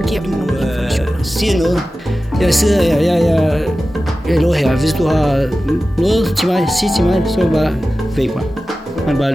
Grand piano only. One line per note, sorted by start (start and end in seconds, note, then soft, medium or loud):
0.00 2.00 E3 medium
0.00 2.01 B3 medium
0.00 2.02 G4 medium
0.00 2.06 D5 medium
2.32 4.60 D3 medium
2.32 4.61 A3 medium
2.32 4.62 F#4 medium
2.37 2.43 C#5 medium
2.44 4.66 D5 medium
4.63 6.91 G3 medium
4.63 6.92 G4 medium
4.63 6.93 B4 medium
4.68 6.93 D5 medium
6.55 6.67 G5 medium
6.55 6.67 B5 medium
6.67 6.83 F#5 medium
6.67 6.83 A5 medium
6.84 7.12 E5 medium
6.84 7.11 G5 medium
6.93 8.93 A3 medium
6.93 8.94 E4 medium
6.93 8.94 B4 medium
6.98 8.95 C#5 medium
8.95 9.22 E3 medium
8.95 9.22 B3 medium
8.95 9.22 G4 medium
9.00 9.07 C#5 medium
9.07 9.22 D5 medium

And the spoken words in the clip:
giver dem nogle informationer. Siger noget. Jeg sidder her, jeg, jeg, jeg lå her. Hvis du har noget til mig, sig til mig, så bare væk mig. Han bare